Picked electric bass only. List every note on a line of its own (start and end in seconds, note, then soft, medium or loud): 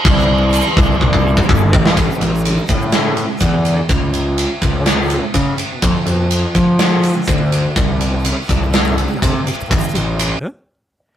0.05 0.59 C2 loud
0.76 0.95 C2 medium
1.01 1.37 C2 loud
1.49 1.71 G1 medium
1.73 1.95 A1 medium
1.97 2.06 A1 medium
2.20 2.57 A1 medium
2.69 3.24 A2 medium
3.41 3.77 E2 medium
3.89 4.44 C#2 medium
4.62 5.17 C#2 medium
5.34 5.53 C#3 medium
5.83 5.92 F2 loud
6.06 6.43 F2 medium
6.55 7.10 F3 medium
7.28 7.64 D2 medium
7.76 8.31 C2 medium
8.49 9.04 C2 medium
9.22 9.40 C3 medium
9.70 9.80 A1 medium
9.95 10.32 A1 medium